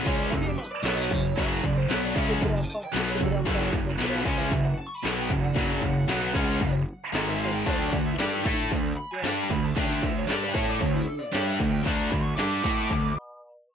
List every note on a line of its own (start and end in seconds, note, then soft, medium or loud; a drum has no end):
0.05 0.30 C#2 medium
0.05 0.31 C#3 medium
0.05 0.32 G#3 loud
0.05 0.32 C#4 loud
0.05 0.14 C#5 loud
0.05 kick loud
0.18 0.26 D5 medium
0.26 0.33 B4 medium
0.32 0.57 F#1 medium
0.32 0.53 F#2 medium
0.32 0.54 C#3 medium
0.32 0.46 A4 medium
0.32 kick medium
0.32 open hi-hat medium
0.46 0.58 G4 medium
0.57 0.71 B4 medium
0.71 0.85 D5 medium
0.84 1.09 B1 loud
0.84 1.11 B2 medium
0.84 1.11 F#3 loud
0.84 1.11 B3 loud
0.84 1.37 C#5 medium
0.84 snare loud
0.84 open hi-hat medium
1.11 1.35 F#1 medium
1.11 1.32 F#2 medium
1.11 1.33 C#3 medium
1.11 kick medium
1.37 1.62 F#1 loud
1.37 1.63 F#2 medium
1.37 1.64 C#3 loud
1.37 1.64 F#3 loud
1.37 kick loud
1.37 open hi-hat medium
1.64 1.88 F#1 medium
1.64 1.85 F#2 medium
1.64 1.85 C#3 medium
1.64 1.77 D5 loud
1.64 kick medium
1.77 1.90 C5 medium
1.90 2.15 B1 loud
1.90 2.15 B2 loud
1.90 2.16 F#3 loud
1.90 2.16 B3 loud
1.90 2.03 C#5 medium
1.90 snare loud
1.90 open hi-hat medium
2.05 2.16 D5 medium
2.16 2.40 C#2 loud
2.16 2.41 C#3 loud
2.16 2.42 G#3 loud
2.16 2.42 C#4 loud
2.16 2.29 E5 loud
2.16 kick loud
2.31 2.43 F#5 loud
2.41 2.66 F#1 medium
2.41 2.63 F#2 medium
2.41 2.63 C#3 medium
2.41 2.78 A5 loud
2.41 kick loud
2.41 open hi-hat medium
2.84 2.95 G5 medium
2.93 3.19 B1 loud
2.93 3.19 B2 medium
2.93 3.19 F#3 loud
2.93 3.20 B3 loud
2.93 3.08 F#5 loud
2.93 snare loud
2.93 open hi-hat medium
3.09 3.21 C#5 medium
3.19 3.45 F#1 medium
3.19 3.41 F#2 medium
3.19 3.41 C#3 medium
3.19 kick medium
3.24 3.38 A4 medium
3.38 3.48 F#4 medium
3.46 3.71 F#1 loud
3.46 3.72 F#2 loud
3.46 3.71 C#3 loud
3.46 3.72 F#3 loud
3.46 3.61 A4 medium
3.46 kick loud
3.46 crash loud
3.62 3.69 F#4 medium
3.62 snare soft
3.72 3.97 F#1 medium
3.72 3.94 F#2 medium
3.72 3.94 C#3 medium
3.72 kick medium
3.97 4.23 B1 medium
3.97 4.24 B2 loud
3.97 4.25 F#3 loud
3.97 4.25 B3 loud
3.97 snare loud
3.97 open hi-hat medium
4.25 4.49 C#2 loud
4.25 4.51 C#3 loud
4.25 4.51 G#3 loud
4.25 4.51 C#4 loud
4.25 kick loud
4.51 4.76 F#1 medium
4.51 4.73 F#2 medium
4.51 4.73 C#3 medium
4.51 kick medium
4.51 open hi-hat medium
4.65 4.78 F#5 loud
4.78 4.86 A5 medium
4.86 4.95 C#6 loud
4.95 5.03 B5 loud
5.04 5.29 B1 loud
5.04 5.30 B2 medium
5.04 5.30 F#3 loud
5.04 5.30 B3 loud
5.04 5.17 A5 loud
5.04 snare loud
5.04 open hi-hat medium
5.18 5.30 G5 medium
5.30 5.54 F#1 medium
5.30 5.51 F#2 medium
5.30 5.52 C#3 medium
5.30 5.44 F#5 loud
5.30 kick medium
5.45 6.71 F#5 medium
5.56 5.81 F#1 loud
5.56 5.81 F#2 loud
5.56 5.82 C#3 loud
5.56 5.82 F#3 loud
5.56 kick loud
5.56 open hi-hat medium
5.82 6.07 F#1 medium
5.82 6.03 F#2 medium
5.82 6.04 C#3 medium
5.82 kick medium
6.08 6.33 B1 medium
6.08 6.34 B2 loud
6.08 6.34 F#3 loud
6.08 6.35 B3 loud
6.08 snare loud
6.08 open hi-hat medium
6.35 6.59 C#2 loud
6.35 6.60 C#3 medium
6.35 6.61 G#3 loud
6.35 6.61 C#4 loud
6.35 kick loud
6.61 6.85 F#1 medium
6.61 6.82 F#2 medium
6.61 6.82 C#3 medium
6.61 kick loud
6.61 open hi-hat medium
7.13 7.62 G#1 medium
7.13 7.65 G#2 loud
7.13 7.65 D#3 loud
7.13 7.65 G#3 medium
7.13 7.27 D#5 loud
7.13 snare loud
7.13 open hi-hat medium
7.28 7.40 E5 medium
7.41 7.53 F5 loud
7.54 7.66 G5 medium
7.66 7.91 D2 loud
7.66 7.91 D3 medium
7.66 7.91 A3 loud
7.66 7.92 D4 loud
7.66 7.78 A5 loud
7.66 kick loud
7.66 crash loud
7.79 7.92 G5 loud
7.92 8.17 D2 medium
7.92 8.14 D3 medium
7.92 8.14 A3 medium
7.92 8.05 F#5 loud
7.92 kick medium
8.05 8.18 E5 medium
8.19 8.43 G2 medium
8.19 8.44 G3 loud
8.19 8.44 D4 loud
8.19 8.44 G4 loud
8.19 8.31 D5 medium
8.19 snare loud
8.19 open hi-hat medium
8.31 8.39 A4 loud
8.45 8.69 A2 loud
8.45 8.70 A3 loud
8.45 8.71 E4 loud
8.45 8.71 A4 loud
8.45 kick loud
8.71 8.95 D2 medium
8.71 8.92 D3 medium
8.71 8.93 A3 medium
8.71 kick loud
8.71 open hi-hat medium
8.97 9.11 B5 loud
9.11 9.24 G#5 loud
9.24 9.48 G2 medium
9.24 9.49 G3 loud
9.24 9.49 D4 loud
9.24 9.50 G4 loud
9.24 9.32 A5 loud
9.24 snare loud
9.24 open hi-hat medium
9.33 9.43 G5 loud
9.43 9.50 A5 loud
9.50 9.74 D2 medium
9.50 9.71 D3 medium
9.50 9.72 A3 medium
9.50 9.65 B5 loud
9.50 kick medium
9.65 9.76 A5 loud
9.76 10.00 D2 loud
9.76 10.02 D3 loud
9.76 10.03 A3 loud
9.76 10.03 D4 loud
9.76 10.03 G5 medium
9.76 kick loud
9.76 open hi-hat medium
10.03 10.27 D2 medium
10.03 10.23 D3 medium
10.03 10.24 A3 medium
10.03 10.16 E5 loud
10.03 kick medium
10.17 10.29 C#5 medium
10.28 10.52 G2 medium
10.28 10.54 G3 medium
10.28 10.54 D4 loud
10.28 10.55 G4 loud
10.28 10.42 D5 medium
10.28 snare loud
10.28 open hi-hat medium
10.43 10.54 B4 medium
10.55 10.79 A2 loud
10.55 10.80 A3 loud
10.55 10.81 E4 loud
10.55 10.81 A4 loud
10.55 10.68 C#5 medium
10.55 kick loud
10.68 10.80 D5 loud
10.79 11.05 D2 medium
10.79 11.01 D3 medium
10.79 11.03 A3 medium
10.79 10.93 C#5 medium
10.79 kick medium
10.79 open hi-hat medium
10.83 11.03 D3 medium
10.94 11.06 E4 medium
11.06 11.19 A4 medium
11.19 11.32 D5 loud
11.33 11.58 G2 loud
11.33 11.59 G3 loud
11.33 11.59 D4 loud
11.33 11.60 G4 loud
11.33 11.46 C#5 medium
11.33 snare loud
11.33 open hi-hat medium
11.45 11.57 E5 medium
11.58 11.84 D2 medium
11.58 11.81 D3 medium
11.58 11.81 A3 medium
11.58 11.70 F#5 loud
11.58 kick medium
11.71 11.84 G5 loud
11.83 12.10 D2 medium
11.83 12.11 D3 medium
11.83 11.95 A5 medium
11.83 kick loud
11.83 crash medium
11.88 12.12 A3 loud
11.88 12.12 D4 loud
11.96 12.09 A#5 loud
12.09 12.36 D2 medium
12.09 12.33 D3 medium
12.09 12.33 A3 medium
12.09 12.23 B5 loud
12.09 kick loud
12.23 12.35 C#6 loud
12.36 12.63 G2 loud
12.36 12.64 G3 loud
12.36 12.64 D4 loud
12.36 12.64 G4 loud
12.36 13.19 D6 loud
12.36 snare loud
12.36 open hi-hat medium
12.64 12.89 A2 loud
12.64 12.89 A3 loud
12.64 12.91 E4 loud
12.64 12.91 A4 loud
12.64 kick loud
12.89 13.15 D2 medium
12.89 13.11 D3 medium
12.89 13.12 A3 medium
12.89 kick medium
12.89 open hi-hat medium